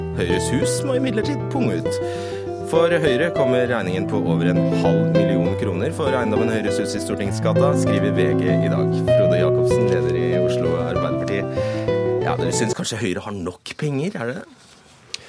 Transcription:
nylon-string guitar
Already playing: E2 G4
0.13 B2
0.30 E4 A4
0.47 G3
0.62 B2 B4
0.78 G3
0.94 E4
1.09 G3
1.23 B2 A4
1.40 G3
1.56 E4
1.71 G3
1.85 G2 B4
2.01 F4
2.16 G3
2.32 G4
2.47 F4
2.61 G3
2.75 F4 C5
2.91 G4
3.07 F4 D5
3.20 G3
3.36 F4 E5
3.51 G4
3.66 A2 D5
3.83 E3
3.98 E4
4.12 C4
4.26 E3
4.42 C4
4.56 E4 C5
4.71 C4 A4
4.85 E3 B4
4.99 C4
5.15 E4 C5
5.30 C4
5.45 G2 B4
5.61 G3
5.76 E4
5.91 B3
6.07 G3 A4
6.23 B3
6.36 E4 G4
6.52 B3
6.67 G3 B4
6.83 B3
6.97 E4
7.11 B3
7.26 A2
7.42 E3
7.56 F#4 C5
7.72 C4
7.87 E3 D5
8.02 C4
8.17 F#4
8.32 C4
8.47 E3 E5
8.62 C4
8.77 F#4
8.92 C4
9.08 B2 D#5
9.24 F#3
9.41 F#4
9.56 B3
9.71 F#3 B4
9.86 B3
10.02 F#4
10.18 B3
10.33 F#3 D#5
10.49 B3
10.65 F#4 B4
10.80 B3
10.96 C3 D5
11.11 E4
11.27 G3
11.43 G4
11.57 A2 C5
11.74 E4
11.88 F#3 B4
12.06 F#4
12.21 B2 A4
12.29 B4
12.38 D#4 A4
12.45 B4
12.53 F#3 A4
12.69 F#4

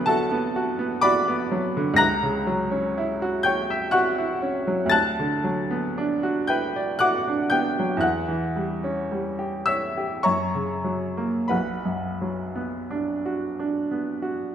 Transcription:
grand piano
Already playing: D2 D3 F#3 B3 B4 F#5 B5
0.06 F#4 A4 A5
0.32 B3
0.56 F#4
0.79 B3
1.01 F#4 D5 B5 D6
1.28 B3
1.51 F#3
1.77 D3
1.94 C#2 F#6 A#6
1.98 A#5
2.23 C#3
2.47 F#3
2.71 C#4
2.98 E4
3.22 F#4
3.43 C#5 G5 G6
3.70 E5
3.91 F#4 F#5 C#6 F#6
4.18 E4
4.42 C#4
4.67 F#3
4.86 D2 A6
4.91 A5 F#6
5.20 D3
5.44 F#3
5.71 B3
5.98 D4
6.23 F#4
6.47 B4 G5 G6
6.76 D5
6.99 F#4 F#5 D6 F#6
7.28 D4
7.50 B3 G5 G6
7.79 F#3
7.97 E2 F#6
8.02 F#5
8.28 E3
8.56 G3
8.84 C#4
9.11 G3
9.39 G4
9.66 C#5 E5 E6
9.97 G4
10.23 F#2 C#5 A#5 C#6
10.55 C#3
10.84 F#3
11.17 A#3
11.48 B1 B4 F#5 B5
11.85 F#2
12.21 F#3
12.55 B3
12.91 D4
13.26 F#4
13.59 D4
13.91 B3
14.22 F#4

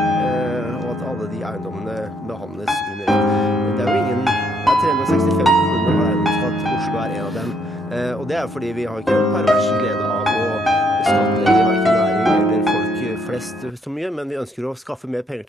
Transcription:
grand piano
Already playing: F2 D#3 G#3 G5 G#5
2.68 G#5
3.07 G#2 G3 C4 G5
3.87 F5
4.27 G#5
4.67 B5
5.08 F#2 E3 A3
5.46 A#5
5.87 F2 D#3 G#3
6.26 G#5
6.66 G5
9.07 G#2 G3 C4 C5
9.47 D#5
10.26 G#5
10.66 G5
11.06 G#2 G3 C4 F5
11.46 F#3 A3 E4 F#5
11.85 E5
12.26 F3 G#3 D#4 G5
12.67 G#5

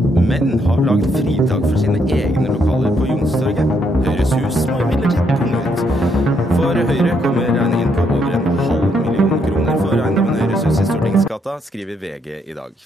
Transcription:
synth arpeggio sound
0.04 C#2
0.17 F2
0.29 C#2
0.41 C#3
0.53 A#2
0.65 F2
0.78 C#3
0.90 G#2
1.02 C2
1.14 D#3
1.26 D#2
1.39 C3
1.51 G#2
1.63 D#2
1.75 G#2
1.88 G#2
2.00 C2
2.12 D#2
2.24 C2
2.36 C3
2.49 G#2
2.61 D#2
2.73 C3
2.85 G#2
2.97 C2
3.09 D#3
3.21 D#2
3.34 C3
3.46 G#2
3.58 D#2
3.70 G#2
3.82 G#2
3.95 C2
4.07 D#2
4.19 C2
4.31 C3
4.43 G#2
4.56 D#2
4.68 C3
4.80 A#2
4.92 C#2
5.04 F3
5.17 F2
5.29 C#3
5.41 A#2
5.53 A#2
5.65 A#2
5.77 A#2
5.90 C#2
6.02 F2
6.14 C#2
6.26 C#3
6.38 A#2
6.50 F2
6.63 C#3
6.75 A#2
6.87 C#2
7.00 F3
7.12 F2
7.24 C#3
7.36 A#2
7.48 A#2
7.60 A#2
7.73 A#2
7.85 C#2
7.97 F2
8.10 C#2
8.22 C#3
8.34 A#2
8.46 F2
8.58 C#3
8.70 D#2
8.82 G2
8.95 A#3
9.07 A#2
9.19 G3
9.31 D#3
9.43 D#2
9.56 D#2
9.68 D#3
9.80 G2
9.92 A#2
10.04 G2
10.16 G3
10.29 D#3
10.41 A#2
10.53 G3
10.65 D#2
10.77 G2
10.90 A#3
11.02 A#2
11.14 G3

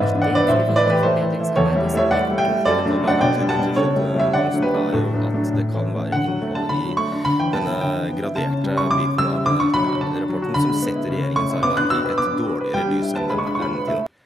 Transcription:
grand piano
Already playing: G#2 B4 E5
0.14 E3 B3 D4
0.22 D5 F#5
0.31 E3 B3 D4 D5
0.36 B4
0.48 A2 C5 E5
0.68 E3 A3 E4
0.76 B4 D5
0.86 E3 A3 E4
0.90 G4 B4
1.03 E3 A3 E4 A4 C5
1.21 E3 A3 E4
1.39 E3 A3 E4
1.56 E2 A4 C#5
1.75 G3 A3 E4
1.93 G3 A3 E4 E5
1.98 C#5
2.11 G3 A3 E4 D5 F#5
2.30 G3 A3 E4
2.38 E5 G5
2.48 G3 A3 E4
2.65 F#2 A4 D5
2.85 F#3 A3 D4
3.03 F#3 A3 D4
3.08 D5 F#5
3.21 B2 D5 G5
3.41 G3 B3 D4
3.49 F#5 A5
3.59 G3 B3 D4
3.76 C#3 A4 C#5
3.96 G3 A3 E4
4.15 G3 A3 E4
4.19 C#5 E5
4.33 D3 D5 F#5
4.53 F#3 A3 D4
4.62 G4 B4
4.74 F#3 A3 D4
4.93 A2 F#4 A4
5.13 F#3 A3 D4
5.34 F#3 A3 D4
5.54 A2
5.74 E3 A3 C#4
5.94 E3 A3 C#4
6.12 D3 F#5
6.28 F#3
6.42 A3
6.55 D4 A5
6.69 D3 B5
6.85 F#3
6.97 A3 C#6
7.12 D4
7.25 D3 B5
7.39 E3 G5
7.53 B3 A5
7.68 E4
7.81 D3 G5
7.96 E3
8.09 B3
8.23 E4
8.36 C#3 A5
8.50 C#4
8.64 G3
8.77 E4 C#6
8.91 C#3 D6
9.06 C#4
9.18 G3 E6
9.33 E4
9.46 D3 D6
9.60 D4 C#6
9.74 F#3 B5
9.88 F#4
10.01 D3 A5
10.16 D4
10.29 F#3
10.42 F#4
10.54 D3 B5
10.69 G#3
10.82 B3
10.96 E4
11.10 C#3
11.23 C#4
11.36 A3 C#6
11.50 E4
11.63 B3 D6
11.77 D4 F#6
11.90 F#4 E6
12.05 B4
12.18 B3 D6
12.33 D4
12.46 F#4
12.61 B4
12.74 G3 G5
12.88 D4
13.02 E4
13.16 B4 A5
13.30 G#3 B5
13.38 C#6
13.45 D4 B5
13.55 C#6
13.59 F4 B5
13.74 B4
13.88 A3 E4 A4 E5

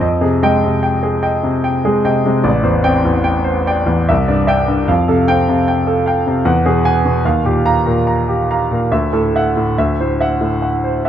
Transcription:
grand piano
0.01 F2 D#5
0.21 C3 G#4
0.43 G#3 D#5 G5
0.64 C3
0.83 G5
1.03 G#4
1.23 D#5 G5
1.43 C3
1.64 G5
1.85 G#3 G#4
2.05 C3 D#5 G5
2.25 C3 G#3
2.44 A1 D5
2.63 E2 C5
2.83 C4 D5 G5
3.05 E2
3.24 G5
3.44 C5
3.67 D5 G5
3.86 E2
4.09 C2 E5
4.28 G2 D5
4.47 D4 E5 G5
4.68 G2
4.88 F2 F5
5.08 C3 A4
5.28 C4 F5 G5
5.48 C3
5.68 G5
5.87 A4
6.06 F5 G5
6.27 C3
6.45 E2 F#5
6.66 B2 G#4
6.85 F#5 G#5
7.05 B2
7.25 D#2 F5
7.45 A#2 G4
7.66 F5 A#5
7.86 A#2
8.07 A#5
8.28 G4
8.51 F5 A#5
8.71 A#2
8.92 D2 E5
9.13 A2 A4
9.36 E5 F#5
9.57 A2
9.78 D2 E5
10.00 A2 C5
10.21 E5 F#5
10.41 A2
10.62 F#5
10.84 C5
11.05 E5

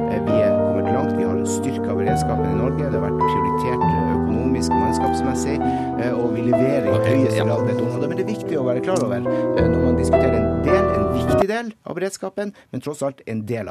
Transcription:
grand piano
Already playing: D#2 A#3 G4 F5 G5 G#5
0.00 A#4
0.15 G4
0.27 G2 D#5
0.44 A#3
0.58 A#4
0.74 G4
0.85 A#4 G5
1.02 A#3
1.17 A#4
1.33 G4
1.47 A#4
1.62 A#3
1.78 A#4
1.94 G4
2.07 D#2 F#5
2.21 B3
2.38 A4
2.51 F#4
2.66 A4
2.79 B3
2.93 A4
3.07 F#4
3.21 A4 B5
3.38 B3
3.53 A4
3.67 F#4
3.81 E2 A5
3.98 B3
4.13 G4
4.29 E4
4.44 G4
4.57 B3
4.71 G4 A5
4.88 E4
5.00 G4 G5
5.19 B3
5.35 G4
5.49 E4
5.61 C3 F#5
5.78 E4
5.93 B3
6.08 B4
6.24 E4
6.39 B3
6.53 E4 E5
6.71 B4
6.87 A2 C5
7.07 E4
7.24 A3
7.41 A4
7.57 B2 B4
7.77 E4
7.94 G3
8.11 G4
8.27 E4
8.43 G3
8.60 E4
8.76 G4
8.93 B2
9.11 F#4
9.25 D#4 E4 C5
9.44 F#4
9.56 E1 E2 E4 B4
9.79 B2
9.95 G3
10.13 B2 G4 E5
10.33 E4
10.51 G3
10.68 E4 F#4 D5
10.90 G3
11.10 B2
11.27 F#1 F#2 F#4 D#5

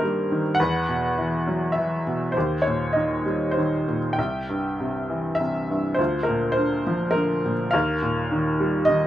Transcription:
upright piano
Already playing: G2 D#3 G3 A#3 G4 C5
0.00 G3 A#4
0.32 D#3
0.55 F#5
0.60 E2 B4
0.89 B2
1.18 E3
1.47 F#3
1.72 E5
1.77 E3
2.07 B2
2.32 C5
2.37 D#2 G4
2.62 C#5
2.67 A#2
2.93 D#3 D#5
3.26 G3
3.51 C5
3.57 D#3
3.88 A#2
4.13 G5
4.18 C2 E5
4.49 G2
4.80 C3
5.09 E3
5.35 E5
5.40 C3
5.70 G2
5.94 C5
5.98 D2 F4
6.23 A#4
6.28 A#2
6.52 C5
6.57 D3
6.87 F3
7.11 D3 A#4
7.45 A#2
7.71 D#2 A#4 F5
8.02 A#2
8.32 D#3
8.60 G3
8.85 D#5
8.89 D#3

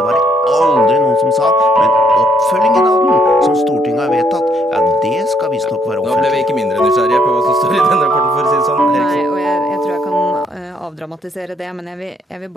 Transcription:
celesta
Already playing: G#4 B4 D5 G#5 B5 D6
0.11 B4 E5 C#6
0.26 D5
0.43 B4
0.60 D5 B5
0.76 A4 C#5 A5
0.93 C#5
1.09 C#5
1.26 C#5
1.43 C#5 E5 C#6
1.60 C#5 A5
1.76 C#5 D5 B5
1.93 C#5 A5
2.09 C#5 D5 B5
2.25 C#5
2.42 C#5
2.59 C#5 A5
2.75 F#4 F#5 C#6
2.92 C#5
3.08 A4 C#5 A5
3.25 B4 C#5 G#5
3.41 D4 A4 F#5
3.59 D5
3.75 A4
3.92 D5
4.08 E4 B4 G#5
4.24 D5
4.41 B4
4.58 D5
4.75 A4 C#5 A5
4.93 C#5
5.09 A4
5.27 C#5
5.43 A4
5.60 C#5
5.77 A4
5.93 C#5
6.11 A4 C#5 A5
6.28 C#5
6.45 A4
6.62 C#5
6.78 F#4 E5 C#6
7.11 A4 D5 B5
7.44 E5 C#6
7.78 A4 F#5 D6
8.10 E5 A5 E6
8.44 A4 E5 C#6
8.78 D4 D5 B5
9.11 A4
9.44 D5 A5
9.78 A4
10.12 D5 A5

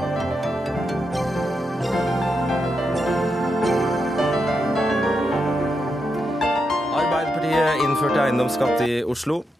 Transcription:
grand piano
Already playing: D3 A#3 C5
0.02 D5
0.16 C3 C4 E5
0.31 D5
0.45 E5
0.75 F2 C4 F5
1.34 F3 F4 A4 C5
1.92 F3 A4 C5 F5
2.07 C4 G5
2.21 F4 A5
2.36 C4
2.49 C3 C5 E5 G5
2.64 A#3 E5
2.78 E4 D5
2.93 A#3
3.06 F3 F4 A4 C5
3.21 A3
3.35 C4
3.49 A3
3.62 F3 C4 F4 A4
3.77 C4
3.91 A3
4.05 C4
4.18 D3 F4 A4 D5
4.33 A3 E5
4.47 D4 F5
4.62 A3
4.75 A3 A4 C#5 E5
4.90 C#4 C#5
5.03 G4 A#4
5.18 C#4
5.31 D3 D4 F4 A4
5.46 D4
5.60 F4
5.73 D4
5.87 D3
6.02 A3
6.15 F4
6.28 D4
6.41 A#3 D5 F5 A5
6.55 D4 A#5
6.70 F4 C6
6.84 D4
6.97 A#3 D5 F5 A#5
7.12 F4 G5
7.25 D4 F5
7.40 F4
7.52 A#3 D#5 G5 A#5
7.67 D#4 C6
7.80 G4 D6
7.96 D#4
8.09 A3 F4 A4 C5
8.24 D#4
8.39 F4
8.53 D#4
8.65 A#3 A#4 D5 F5
8.80 D4 G5

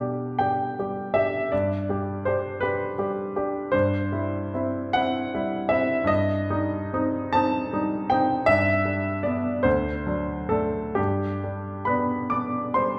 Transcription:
grand piano
Already playing: B2 G3 D4 G4 D5
0.39 D4 G4 G5
0.79 G3 G4
1.14 D4 G4 E5
1.52 G2 D5
1.89 G3 G4
2.25 D4 G4 C5
2.60 D4 G4 B4
2.98 G3 G4
3.36 D4 G4
3.72 G2 C5
4.12 G3 E4
4.54 C4 E4
4.93 C4 E4 F#5
5.34 G3 E4
5.69 C4 E4 E5
6.04 G2 D#5
6.50 G3 D#4
6.93 C4 D#4
7.33 C4 D#4 A5
7.73 G3 D#4
8.10 C4 D#4 G5
8.46 G2 E5
8.85 G3 D4
9.23 B3 D4 D5
9.63 D2 C5
10.07 F#3 D4
10.49 A3 D4 A4
10.95 G2 G4
11.44 G3 D4
11.85 B3 D4 B4 B5
12.30 B3 D4 D5 D6
12.74 G3 D4 C5 C6

